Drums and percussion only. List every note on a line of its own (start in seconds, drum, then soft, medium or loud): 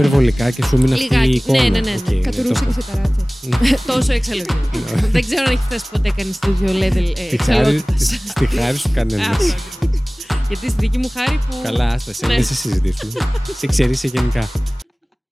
0.04 snare medium
0.15 kick loud
0.15 closed hi-hat medium
0.15 crash loud
0.15 cabasa medium
0.29 cabasa soft
0.39 open hi-hat loud
0.53 closed hi-hat soft
0.53 cabasa medium
0.63 kick loud
0.63 clap loud
0.63 closed hi-hat medium
0.63 cabasa medium
0.77 closed hi-hat medium
0.77 cabasa soft
0.88 open hi-hat medium
1.01 closed hi-hat soft
1.01 cabasa medium
1.11 kick loud
1.11 closed hi-hat medium
1.11 cabasa medium
1.25 cabasa soft
1.36 open hi-hat loud
1.50 cabasa medium
1.60 kick loud
1.60 clap loud
1.60 closed hi-hat medium
1.60 cabasa medium
1.74 cabasa soft
1.84 open hi-hat loud
1.98 closed hi-hat medium
1.98 cabasa medium
2.08 kick loud
2.08 closed hi-hat medium
2.08 cabasa medium
2.22 cabasa soft
2.33 open hi-hat loud
2.46 closed hi-hat soft
2.46 cabasa medium
2.56 kick loud
2.56 clap loud
2.56 closed hi-hat medium
2.56 cabasa medium
2.70 closed hi-hat medium
2.70 cabasa soft
2.81 open hi-hat loud
2.94 kick medium
2.94 closed hi-hat soft
2.94 cabasa medium
3.05 kick loud
3.05 closed hi-hat medium
3.05 cabasa medium
3.19 cabasa soft
3.29 open hi-hat loud
3.43 cabasa medium
3.53 kick loud
3.53 clap loud
3.53 closed hi-hat medium
3.53 cabasa medium
3.67 cabasa soft
3.78 open hi-hat loud
3.91 closed hi-hat medium
3.91 cabasa medium
4.02 kick loud
4.02 closed hi-hat medium
4.02 cabasa medium
4.16 cabasa soft
4.26 open hi-hat loud
4.39 closed hi-hat soft
4.39 cabasa medium
4.50 kick loud
4.50 clap loud
4.50 closed hi-hat medium
4.50 cabasa medium
4.64 closed hi-hat medium
4.64 cabasa soft
4.74 open hi-hat loud
4.88 closed hi-hat soft
4.88 cabasa medium
4.98 kick loud
4.98 closed hi-hat medium
4.98 cabasa soft
5.12 cabasa soft
5.23 open hi-hat loud
5.36 cabasa medium
5.47 kick loud
5.47 clap loud
5.47 closed hi-hat medium
5.47 cabasa medium
5.61 cabasa soft
5.71 open hi-hat loud
5.84 closed hi-hat medium
5.84 cabasa medium
5.95 kick loud
5.95 closed hi-hat medium
5.95 cabasa medium
6.09 clap soft
6.09 cabasa soft
6.19 open hi-hat loud
6.33 closed hi-hat soft
6.33 cabasa medium
6.44 kick loud
6.44 clap loud
6.44 closed hi-hat medium
6.44 cabasa medium
6.57 closed hi-hat medium
6.57 cabasa soft
6.68 open hi-hat loud
6.81 kick medium
6.81 closed hi-hat soft
6.81 cabasa medium
6.92 kick loud
6.92 closed hi-hat medium
6.92 cabasa medium
7.06 cabasa soft
7.16 open hi-hat loud
7.30 cabasa medium
7.40 kick loud
7.40 clap loud
7.40 closed hi-hat medium
7.40 cabasa medium
7.54 cabasa soft
7.65 open hi-hat loud
7.78 closed hi-hat soft
7.78 cabasa medium
7.89 kick loud
7.89 closed hi-hat medium
7.89 cabasa medium
8.03 cabasa soft
8.13 open hi-hat loud
8.27 closed hi-hat soft
8.27 cabasa medium
8.37 kick loud
8.37 clap loud
8.37 closed hi-hat medium
8.37 cabasa medium
8.51 closed hi-hat medium
8.51 cabasa soft
8.62 open hi-hat medium
8.75 closed hi-hat soft
8.75 cabasa medium
8.85 kick loud
8.85 closed hi-hat medium
8.85 cabasa medium
8.99 cabasa soft
9.10 open hi-hat loud
9.24 cabasa medium
9.34 kick loud
9.34 clap loud
9.34 closed hi-hat medium
9.34 cabasa medium
9.48 cabasa soft
9.58 open hi-hat loud
9.72 closed hi-hat medium
9.72 cabasa medium
9.82 kick loud
9.82 closed hi-hat medium
9.82 cabasa medium
9.96 cabasa soft
10.07 open hi-hat loud
10.20 closed hi-hat soft
10.20 cabasa medium
10.31 kick loud
10.31 clap loud
10.31 closed hi-hat medium
10.31 cabasa medium
10.44 closed hi-hat medium
10.44 cabasa soft
10.55 open hi-hat medium
10.68 kick medium
10.68 cabasa medium
10.79 kick loud
10.79 closed hi-hat medium
10.79 cabasa medium
10.93 cabasa soft
11.03 open hi-hat loud
11.17 cabasa medium
11.27 kick loud
11.27 clap loud
11.27 closed hi-hat medium
11.27 cabasa medium
11.42 cabasa soft
11.52 open hi-hat medium
11.65 closed hi-hat medium
11.65 cabasa medium
11.76 kick loud
11.76 closed hi-hat medium
11.76 cabasa medium
11.90 cabasa soft
12.00 open hi-hat loud
12.14 closed hi-hat soft
12.14 cabasa medium
12.24 kick loud
12.24 clap loud
12.24 closed hi-hat medium
12.24 cabasa medium
12.38 closed hi-hat medium
12.38 cabasa soft
12.49 open hi-hat medium
12.62 closed hi-hat soft
12.62 cabasa medium
12.72 kick loud
12.72 closed hi-hat medium
12.72 cabasa medium
12.87 cabasa soft
12.97 open hi-hat loud
13.11 cabasa medium
13.21 kick loud
13.21 clap loud
13.21 closed hi-hat medium
13.21 cabasa medium
13.35 cabasa soft
13.45 open hi-hat medium
13.59 closed hi-hat medium
13.59 cabasa medium
13.69 kick loud
13.69 closed hi-hat medium
13.69 cabasa medium
13.83 clap soft
13.83 closed hi-hat soft
13.83 cabasa soft
13.94 open hi-hat loud
14.07 closed hi-hat soft
14.07 cabasa medium
14.18 kick loud
14.18 clap loud
14.18 closed hi-hat medium
14.18 cabasa medium
14.31 closed hi-hat medium
14.31 cabasa soft
14.42 open hi-hat medium
14.55 kick medium
14.55 cabasa medium
14.66 closed hi-hat medium
14.66 cabasa medium